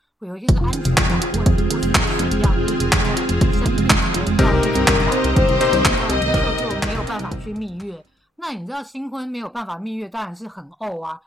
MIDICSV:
0, 0, Header, 1, 7, 480
1, 0, Start_track
1, 0, Key_signature, -4, "minor"
1, 0, Tempo, 487805
1, 478, Time_signature, 4, 2, 24, 8
1, 8806, End_track
2, 0, Start_track
2, 0, Title_t, "Violin section"
2, 0, Program_c, 0, 48
2, 4320, Note_on_c, 0, 70, 90
2, 5000, Note_off_c, 0, 70, 0
2, 5041, Note_on_c, 0, 72, 94
2, 5263, Note_off_c, 0, 72, 0
2, 5280, Note_on_c, 0, 72, 108
2, 5960, Note_off_c, 0, 72, 0
2, 5999, Note_on_c, 0, 75, 116
2, 6919, Note_off_c, 0, 75, 0
2, 8806, End_track
3, 0, Start_track
3, 0, Title_t, "String machine"
3, 0, Program_c, 1, 50
3, 479, Note_on_c, 1, 60, 78
3, 479, Note_on_c, 1, 65, 71
3, 479, Note_on_c, 1, 68, 86
3, 4280, Note_off_c, 1, 65, 0
3, 4280, Note_off_c, 1, 68, 0
3, 4319, Note_on_c, 1, 67, 73
3, 4319, Note_on_c, 1, 70, 73
3, 4319, Note_on_c, 1, 75, 85
3, 8119, Note_off_c, 1, 60, 0
3, 8120, Note_off_c, 1, 67, 0
3, 8120, Note_off_c, 1, 70, 0
3, 8120, Note_off_c, 1, 75, 0
3, 8806, End_track
4, 0, Start_track
4, 0, Title_t, "Electric grand piano"
4, 0, Program_c, 2, 2
4, 4317, Note_on_c, 2, 48, 95
4, 4317, Note_on_c, 2, 60, 87
4, 4317, Note_on_c, 2, 63, 91
4, 4317, Note_on_c, 2, 67, 89
4, 4317, Note_on_c, 2, 70, 108
4, 5489, Note_off_c, 2, 48, 0
4, 5489, Note_off_c, 2, 60, 0
4, 5489, Note_off_c, 2, 63, 0
4, 5489, Note_off_c, 2, 67, 0
4, 5489, Note_off_c, 2, 70, 0
4, 5517, Note_on_c, 2, 48, 96
4, 5517, Note_on_c, 2, 60, 84
4, 5517, Note_on_c, 2, 67, 81
4, 5518, Note_on_c, 2, 63, 85
4, 5518, Note_on_c, 2, 72, 102
4, 6209, Note_off_c, 2, 48, 0
4, 6209, Note_off_c, 2, 60, 0
4, 6209, Note_off_c, 2, 63, 0
4, 6209, Note_off_c, 2, 67, 0
4, 6209, Note_off_c, 2, 72, 0
4, 6237, Note_on_c, 2, 48, 86
4, 6237, Note_on_c, 2, 60, 82
4, 6237, Note_on_c, 2, 63, 81
4, 6237, Note_on_c, 2, 67, 83
4, 6237, Note_on_c, 2, 70, 99
4, 7889, Note_off_c, 2, 48, 0
4, 7889, Note_off_c, 2, 60, 0
4, 7889, Note_off_c, 2, 63, 0
4, 7889, Note_off_c, 2, 67, 0
4, 7889, Note_off_c, 2, 70, 0
4, 8806, End_track
5, 0, Start_track
5, 0, Title_t, "Synth arpeggio sound"
5, 0, Program_c, 3, 84
5, 478, Note_on_c, 3, 53, 79
5, 559, Note_off_c, 3, 53, 0
5, 597, Note_on_c, 3, 65, 75
5, 712, Note_off_c, 3, 65, 0
5, 718, Note_on_c, 3, 51, 76
5, 799, Note_off_c, 3, 51, 0
5, 838, Note_on_c, 3, 48, 105
5, 919, Note_off_c, 3, 48, 0
5, 957, Note_on_c, 3, 53, 90
5, 1038, Note_off_c, 3, 53, 0
5, 1077, Note_on_c, 3, 51, 76
5, 1126, Note_off_c, 3, 51, 0
5, 1198, Note_on_c, 3, 65, 75
5, 1279, Note_off_c, 3, 65, 0
5, 1318, Note_on_c, 3, 53, 71
5, 1426, Note_off_c, 3, 53, 0
5, 1438, Note_on_c, 3, 53, 85
5, 1519, Note_off_c, 3, 53, 0
5, 1558, Note_on_c, 3, 56, 76
5, 1639, Note_off_c, 3, 56, 0
5, 1677, Note_on_c, 3, 51, 78
5, 1758, Note_off_c, 3, 51, 0
5, 1798, Note_on_c, 3, 56, 78
5, 1912, Note_off_c, 3, 56, 0
5, 1917, Note_on_c, 3, 53, 84
5, 1998, Note_off_c, 3, 53, 0
5, 2038, Note_on_c, 3, 51, 80
5, 2087, Note_off_c, 3, 51, 0
5, 2159, Note_on_c, 3, 65, 75
5, 2239, Note_off_c, 3, 65, 0
5, 2279, Note_on_c, 3, 56, 77
5, 2393, Note_off_c, 3, 56, 0
5, 2399, Note_on_c, 3, 53, 84
5, 2479, Note_off_c, 3, 53, 0
5, 2519, Note_on_c, 3, 65, 72
5, 2633, Note_off_c, 3, 65, 0
5, 2640, Note_on_c, 3, 51, 76
5, 2720, Note_off_c, 3, 51, 0
5, 2759, Note_on_c, 3, 48, 104
5, 2839, Note_off_c, 3, 48, 0
5, 2880, Note_on_c, 3, 53, 86
5, 2960, Note_off_c, 3, 53, 0
5, 2999, Note_on_c, 3, 51, 74
5, 3047, Note_off_c, 3, 51, 0
5, 3120, Note_on_c, 3, 65, 75
5, 3200, Note_off_c, 3, 65, 0
5, 3240, Note_on_c, 3, 53, 72
5, 3347, Note_off_c, 3, 53, 0
5, 3359, Note_on_c, 3, 53, 83
5, 3439, Note_off_c, 3, 53, 0
5, 3479, Note_on_c, 3, 56, 73
5, 3559, Note_off_c, 3, 56, 0
5, 3599, Note_on_c, 3, 51, 77
5, 3679, Note_off_c, 3, 51, 0
5, 3718, Note_on_c, 3, 56, 73
5, 3832, Note_off_c, 3, 56, 0
5, 3838, Note_on_c, 3, 53, 84
5, 3919, Note_off_c, 3, 53, 0
5, 3959, Note_on_c, 3, 51, 84
5, 4007, Note_off_c, 3, 51, 0
5, 4078, Note_on_c, 3, 65, 77
5, 4159, Note_off_c, 3, 65, 0
5, 4199, Note_on_c, 3, 56, 81
5, 4313, Note_off_c, 3, 56, 0
5, 4319, Note_on_c, 3, 48, 82
5, 4399, Note_off_c, 3, 48, 0
5, 4438, Note_on_c, 3, 60, 73
5, 4552, Note_off_c, 3, 60, 0
5, 4559, Note_on_c, 3, 46, 74
5, 4639, Note_off_c, 3, 46, 0
5, 4679, Note_on_c, 3, 43, 104
5, 4759, Note_off_c, 3, 43, 0
5, 4800, Note_on_c, 3, 48, 84
5, 4880, Note_off_c, 3, 48, 0
5, 4919, Note_on_c, 3, 46, 74
5, 4967, Note_off_c, 3, 46, 0
5, 5038, Note_on_c, 3, 60, 74
5, 5119, Note_off_c, 3, 60, 0
5, 5159, Note_on_c, 3, 48, 74
5, 5267, Note_off_c, 3, 48, 0
5, 5278, Note_on_c, 3, 48, 82
5, 5359, Note_off_c, 3, 48, 0
5, 5398, Note_on_c, 3, 51, 75
5, 5479, Note_off_c, 3, 51, 0
5, 5518, Note_on_c, 3, 46, 79
5, 5599, Note_off_c, 3, 46, 0
5, 5638, Note_on_c, 3, 51, 73
5, 5752, Note_off_c, 3, 51, 0
5, 5758, Note_on_c, 3, 48, 81
5, 5839, Note_off_c, 3, 48, 0
5, 5877, Note_on_c, 3, 46, 81
5, 5926, Note_off_c, 3, 46, 0
5, 5997, Note_on_c, 3, 60, 72
5, 6078, Note_off_c, 3, 60, 0
5, 6117, Note_on_c, 3, 51, 82
5, 6232, Note_off_c, 3, 51, 0
5, 6237, Note_on_c, 3, 48, 81
5, 6318, Note_off_c, 3, 48, 0
5, 6358, Note_on_c, 3, 60, 76
5, 6472, Note_off_c, 3, 60, 0
5, 6478, Note_on_c, 3, 46, 74
5, 6559, Note_off_c, 3, 46, 0
5, 6599, Note_on_c, 3, 43, 102
5, 6679, Note_off_c, 3, 43, 0
5, 6719, Note_on_c, 3, 48, 86
5, 6799, Note_off_c, 3, 48, 0
5, 6839, Note_on_c, 3, 46, 77
5, 6887, Note_off_c, 3, 46, 0
5, 6959, Note_on_c, 3, 60, 74
5, 7039, Note_off_c, 3, 60, 0
5, 7078, Note_on_c, 3, 48, 73
5, 7186, Note_off_c, 3, 48, 0
5, 7197, Note_on_c, 3, 48, 82
5, 7278, Note_off_c, 3, 48, 0
5, 7319, Note_on_c, 3, 51, 75
5, 7399, Note_off_c, 3, 51, 0
5, 7438, Note_on_c, 3, 46, 102
5, 7486, Note_off_c, 3, 46, 0
5, 7558, Note_on_c, 3, 43, 104
5, 7607, Note_off_c, 3, 43, 0
5, 7678, Note_on_c, 3, 55, 81
5, 7759, Note_off_c, 3, 55, 0
5, 7799, Note_on_c, 3, 55, 84
5, 7879, Note_off_c, 3, 55, 0
5, 7918, Note_on_c, 3, 60, 75
5, 7999, Note_off_c, 3, 60, 0
5, 8037, Note_on_c, 3, 51, 109
5, 8118, Note_off_c, 3, 51, 0
5, 8806, End_track
6, 0, Start_track
6, 0, Title_t, "Analog synth bass"
6, 0, Program_c, 4, 38
6, 478, Note_on_c, 4, 29, 97
6, 573, Note_off_c, 4, 29, 0
6, 597, Note_on_c, 4, 29, 77
6, 693, Note_off_c, 4, 29, 0
6, 837, Note_on_c, 4, 29, 79
6, 933, Note_off_c, 4, 29, 0
6, 958, Note_on_c, 4, 41, 103
6, 1053, Note_off_c, 4, 41, 0
6, 1078, Note_on_c, 4, 41, 80
6, 1173, Note_off_c, 4, 41, 0
6, 1317, Note_on_c, 4, 29, 80
6, 1413, Note_off_c, 4, 29, 0
6, 1438, Note_on_c, 4, 41, 107
6, 1533, Note_off_c, 4, 41, 0
6, 1558, Note_on_c, 4, 29, 77
6, 1653, Note_off_c, 4, 29, 0
6, 1798, Note_on_c, 4, 29, 85
6, 1893, Note_off_c, 4, 29, 0
6, 1917, Note_on_c, 4, 27, 95
6, 2013, Note_off_c, 4, 27, 0
6, 2158, Note_on_c, 4, 29, 94
6, 2253, Note_off_c, 4, 29, 0
6, 2278, Note_on_c, 4, 29, 78
6, 2373, Note_off_c, 4, 29, 0
6, 2398, Note_on_c, 4, 29, 99
6, 2493, Note_off_c, 4, 29, 0
6, 2518, Note_on_c, 4, 29, 72
6, 2613, Note_off_c, 4, 29, 0
6, 2758, Note_on_c, 4, 29, 79
6, 2853, Note_off_c, 4, 29, 0
6, 2878, Note_on_c, 4, 29, 103
6, 2973, Note_off_c, 4, 29, 0
6, 2998, Note_on_c, 4, 29, 77
6, 3093, Note_off_c, 4, 29, 0
6, 3238, Note_on_c, 4, 29, 81
6, 3333, Note_off_c, 4, 29, 0
6, 3358, Note_on_c, 4, 29, 104
6, 3453, Note_off_c, 4, 29, 0
6, 3478, Note_on_c, 4, 27, 77
6, 3573, Note_off_c, 4, 27, 0
6, 3718, Note_on_c, 4, 29, 81
6, 3813, Note_off_c, 4, 29, 0
6, 3838, Note_on_c, 4, 29, 96
6, 3933, Note_off_c, 4, 29, 0
6, 4078, Note_on_c, 4, 29, 93
6, 4173, Note_off_c, 4, 29, 0
6, 4199, Note_on_c, 4, 29, 78
6, 4293, Note_off_c, 4, 29, 0
6, 4318, Note_on_c, 4, 36, 98
6, 4413, Note_off_c, 4, 36, 0
6, 4439, Note_on_c, 4, 36, 77
6, 4534, Note_off_c, 4, 36, 0
6, 4678, Note_on_c, 4, 36, 79
6, 4773, Note_off_c, 4, 36, 0
6, 4798, Note_on_c, 4, 31, 98
6, 4893, Note_off_c, 4, 31, 0
6, 4918, Note_on_c, 4, 31, 77
6, 5013, Note_off_c, 4, 31, 0
6, 5158, Note_on_c, 4, 36, 83
6, 5253, Note_off_c, 4, 36, 0
6, 5278, Note_on_c, 4, 31, 102
6, 5373, Note_off_c, 4, 31, 0
6, 5398, Note_on_c, 4, 36, 75
6, 5493, Note_off_c, 4, 36, 0
6, 5638, Note_on_c, 4, 36, 82
6, 5733, Note_off_c, 4, 36, 0
6, 5758, Note_on_c, 4, 34, 98
6, 5853, Note_off_c, 4, 34, 0
6, 5998, Note_on_c, 4, 36, 95
6, 6093, Note_off_c, 4, 36, 0
6, 6118, Note_on_c, 4, 36, 76
6, 6213, Note_off_c, 4, 36, 0
6, 6238, Note_on_c, 4, 36, 98
6, 6333, Note_off_c, 4, 36, 0
6, 6358, Note_on_c, 4, 36, 76
6, 6453, Note_off_c, 4, 36, 0
6, 6598, Note_on_c, 4, 36, 82
6, 6693, Note_off_c, 4, 36, 0
6, 6718, Note_on_c, 4, 36, 101
6, 6813, Note_off_c, 4, 36, 0
6, 6838, Note_on_c, 4, 36, 76
6, 6933, Note_off_c, 4, 36, 0
6, 7078, Note_on_c, 4, 36, 84
6, 7173, Note_off_c, 4, 36, 0
6, 7198, Note_on_c, 4, 36, 106
6, 7293, Note_off_c, 4, 36, 0
6, 7318, Note_on_c, 4, 34, 75
6, 7413, Note_off_c, 4, 34, 0
6, 7557, Note_on_c, 4, 36, 84
6, 7653, Note_off_c, 4, 36, 0
6, 7678, Note_on_c, 4, 31, 92
6, 7773, Note_off_c, 4, 31, 0
6, 7917, Note_on_c, 4, 31, 96
6, 8013, Note_off_c, 4, 31, 0
6, 8037, Note_on_c, 4, 31, 78
6, 8133, Note_off_c, 4, 31, 0
6, 8806, End_track
7, 0, Start_track
7, 0, Title_t, "Drums"
7, 478, Note_on_c, 9, 36, 117
7, 478, Note_on_c, 9, 42, 80
7, 576, Note_off_c, 9, 36, 0
7, 576, Note_off_c, 9, 42, 0
7, 718, Note_on_c, 9, 42, 84
7, 816, Note_off_c, 9, 42, 0
7, 838, Note_on_c, 9, 42, 57
7, 936, Note_off_c, 9, 42, 0
7, 958, Note_on_c, 9, 36, 124
7, 958, Note_on_c, 9, 39, 111
7, 958, Note_on_c, 9, 42, 81
7, 1056, Note_off_c, 9, 36, 0
7, 1057, Note_off_c, 9, 39, 0
7, 1057, Note_off_c, 9, 42, 0
7, 1078, Note_on_c, 9, 42, 37
7, 1177, Note_off_c, 9, 42, 0
7, 1198, Note_on_c, 9, 42, 77
7, 1296, Note_off_c, 9, 42, 0
7, 1318, Note_on_c, 9, 42, 53
7, 1416, Note_off_c, 9, 42, 0
7, 1438, Note_on_c, 9, 36, 118
7, 1438, Note_on_c, 9, 42, 85
7, 1536, Note_off_c, 9, 36, 0
7, 1536, Note_off_c, 9, 42, 0
7, 1558, Note_on_c, 9, 42, 37
7, 1656, Note_off_c, 9, 42, 0
7, 1678, Note_on_c, 9, 42, 83
7, 1776, Note_off_c, 9, 42, 0
7, 1798, Note_on_c, 9, 42, 55
7, 1896, Note_off_c, 9, 42, 0
7, 1918, Note_on_c, 9, 36, 111
7, 1918, Note_on_c, 9, 39, 113
7, 1918, Note_on_c, 9, 42, 81
7, 2016, Note_off_c, 9, 36, 0
7, 2016, Note_off_c, 9, 39, 0
7, 2016, Note_off_c, 9, 42, 0
7, 2038, Note_on_c, 9, 42, 39
7, 2136, Note_off_c, 9, 42, 0
7, 2157, Note_on_c, 9, 42, 81
7, 2255, Note_off_c, 9, 42, 0
7, 2277, Note_on_c, 9, 42, 53
7, 2376, Note_off_c, 9, 42, 0
7, 2398, Note_on_c, 9, 36, 121
7, 2398, Note_on_c, 9, 42, 79
7, 2496, Note_off_c, 9, 36, 0
7, 2496, Note_off_c, 9, 42, 0
7, 2638, Note_on_c, 9, 42, 83
7, 2736, Note_off_c, 9, 42, 0
7, 2758, Note_on_c, 9, 42, 58
7, 2856, Note_off_c, 9, 42, 0
7, 2877, Note_on_c, 9, 39, 123
7, 2877, Note_on_c, 9, 42, 78
7, 2878, Note_on_c, 9, 36, 125
7, 2976, Note_off_c, 9, 39, 0
7, 2976, Note_off_c, 9, 42, 0
7, 2977, Note_off_c, 9, 36, 0
7, 2998, Note_on_c, 9, 42, 39
7, 3096, Note_off_c, 9, 42, 0
7, 3118, Note_on_c, 9, 42, 79
7, 3216, Note_off_c, 9, 42, 0
7, 3238, Note_on_c, 9, 42, 57
7, 3336, Note_off_c, 9, 42, 0
7, 3358, Note_on_c, 9, 36, 122
7, 3358, Note_on_c, 9, 42, 84
7, 3456, Note_off_c, 9, 36, 0
7, 3456, Note_off_c, 9, 42, 0
7, 3478, Note_on_c, 9, 42, 38
7, 3576, Note_off_c, 9, 42, 0
7, 3598, Note_on_c, 9, 36, 64
7, 3598, Note_on_c, 9, 42, 82
7, 3696, Note_off_c, 9, 36, 0
7, 3697, Note_off_c, 9, 42, 0
7, 3718, Note_on_c, 9, 42, 53
7, 3816, Note_off_c, 9, 42, 0
7, 3838, Note_on_c, 9, 36, 119
7, 3838, Note_on_c, 9, 39, 116
7, 3838, Note_on_c, 9, 42, 82
7, 3936, Note_off_c, 9, 39, 0
7, 3936, Note_off_c, 9, 42, 0
7, 3937, Note_off_c, 9, 36, 0
7, 3958, Note_on_c, 9, 42, 39
7, 4056, Note_off_c, 9, 42, 0
7, 4078, Note_on_c, 9, 42, 77
7, 4176, Note_off_c, 9, 42, 0
7, 4198, Note_on_c, 9, 42, 55
7, 4296, Note_off_c, 9, 42, 0
7, 4318, Note_on_c, 9, 36, 124
7, 4318, Note_on_c, 9, 42, 82
7, 4416, Note_off_c, 9, 42, 0
7, 4417, Note_off_c, 9, 36, 0
7, 4558, Note_on_c, 9, 42, 79
7, 4656, Note_off_c, 9, 42, 0
7, 4678, Note_on_c, 9, 42, 56
7, 4777, Note_off_c, 9, 42, 0
7, 4798, Note_on_c, 9, 36, 126
7, 4798, Note_on_c, 9, 39, 126
7, 4798, Note_on_c, 9, 42, 82
7, 4897, Note_off_c, 9, 36, 0
7, 4897, Note_off_c, 9, 39, 0
7, 4897, Note_off_c, 9, 42, 0
7, 4919, Note_on_c, 9, 42, 37
7, 5017, Note_off_c, 9, 42, 0
7, 5038, Note_on_c, 9, 42, 80
7, 5137, Note_off_c, 9, 42, 0
7, 5159, Note_on_c, 9, 42, 54
7, 5257, Note_off_c, 9, 42, 0
7, 5278, Note_on_c, 9, 36, 127
7, 5279, Note_on_c, 9, 42, 81
7, 5377, Note_off_c, 9, 36, 0
7, 5377, Note_off_c, 9, 42, 0
7, 5399, Note_on_c, 9, 42, 39
7, 5497, Note_off_c, 9, 42, 0
7, 5519, Note_on_c, 9, 42, 84
7, 5617, Note_off_c, 9, 42, 0
7, 5639, Note_on_c, 9, 42, 52
7, 5737, Note_off_c, 9, 42, 0
7, 5758, Note_on_c, 9, 36, 123
7, 5759, Note_on_c, 9, 39, 124
7, 5759, Note_on_c, 9, 42, 78
7, 5856, Note_off_c, 9, 36, 0
7, 5857, Note_off_c, 9, 39, 0
7, 5857, Note_off_c, 9, 42, 0
7, 5879, Note_on_c, 9, 42, 37
7, 5977, Note_off_c, 9, 42, 0
7, 5999, Note_on_c, 9, 42, 78
7, 6097, Note_off_c, 9, 42, 0
7, 6119, Note_on_c, 9, 42, 54
7, 6218, Note_off_c, 9, 42, 0
7, 6238, Note_on_c, 9, 36, 127
7, 6239, Note_on_c, 9, 42, 78
7, 6336, Note_off_c, 9, 36, 0
7, 6337, Note_off_c, 9, 42, 0
7, 6479, Note_on_c, 9, 42, 77
7, 6577, Note_off_c, 9, 42, 0
7, 6599, Note_on_c, 9, 42, 52
7, 6697, Note_off_c, 9, 42, 0
7, 6718, Note_on_c, 9, 36, 123
7, 6719, Note_on_c, 9, 39, 123
7, 6719, Note_on_c, 9, 42, 73
7, 6817, Note_off_c, 9, 36, 0
7, 6817, Note_off_c, 9, 39, 0
7, 6817, Note_off_c, 9, 42, 0
7, 6839, Note_on_c, 9, 42, 36
7, 6937, Note_off_c, 9, 42, 0
7, 6958, Note_on_c, 9, 42, 75
7, 7057, Note_off_c, 9, 42, 0
7, 7078, Note_on_c, 9, 42, 51
7, 7177, Note_off_c, 9, 42, 0
7, 7198, Note_on_c, 9, 36, 123
7, 7198, Note_on_c, 9, 42, 80
7, 7296, Note_off_c, 9, 36, 0
7, 7296, Note_off_c, 9, 42, 0
7, 7318, Note_on_c, 9, 42, 35
7, 7417, Note_off_c, 9, 42, 0
7, 7438, Note_on_c, 9, 36, 64
7, 7438, Note_on_c, 9, 42, 77
7, 7537, Note_off_c, 9, 36, 0
7, 7537, Note_off_c, 9, 42, 0
7, 7559, Note_on_c, 9, 42, 51
7, 7657, Note_off_c, 9, 42, 0
7, 7678, Note_on_c, 9, 36, 117
7, 7679, Note_on_c, 9, 39, 126
7, 7679, Note_on_c, 9, 42, 78
7, 7777, Note_off_c, 9, 36, 0
7, 7777, Note_off_c, 9, 39, 0
7, 7777, Note_off_c, 9, 42, 0
7, 7799, Note_on_c, 9, 42, 35
7, 7898, Note_off_c, 9, 42, 0
7, 7919, Note_on_c, 9, 42, 73
7, 8017, Note_off_c, 9, 42, 0
7, 8039, Note_on_c, 9, 42, 51
7, 8138, Note_off_c, 9, 42, 0
7, 8806, End_track
0, 0, End_of_file